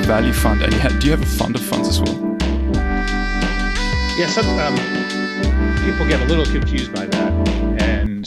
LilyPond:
<<
  \new Staff \with { instrumentName = "Muted trumpet" } { \time 4/4 \key c \lydian \tempo 4 = 89 g'2 r2 | g'4. b'4. a'4 | g'2 r2 | }
  \new Staff \with { instrumentName = "Tine electric piano" } { \time 4/4 \key c \lydian <g a d' e'>2~ <g a d' e'>8 <g a d' e'>4. | <g b d' fis''>2~ <g b d' fis''>8 <g b d' fis'>4. | <g a d' e'>2~ <g a d' e'>8 <g a d' e'>4. | }
  \new Staff \with { instrumentName = "Sub bass" } { \clef bass \time 4/4 \key c \lydian c,4. a,,16 r4 e,16 r8 c,8 | e,,4. d,,16 r2 r16 | c,4. a,,16 r4 e,16 a,,8 c,16 c,16 | }
  \new DrumStaff \with { instrumentName = "Drums" } \drummode { \time 4/4 <hh bd>8 <hh bd>8 <hh sn>16 hh16 hh16 bd16 hh16 hh16 hh8 hh8 <hh sn>8 | <hh bd>8 hh8 <hh sn>16 hh16 hho16 bd16 hh16 sn16 <hh bd>8 <hh sn>16 sn16 hh8 | <hh bd>8 <hh bd>8 <hh sn>16 hh16 hh16 bd16 hh16 hh16 <hh sn>8 <hh sn>8 <hh sn>8 | }
>>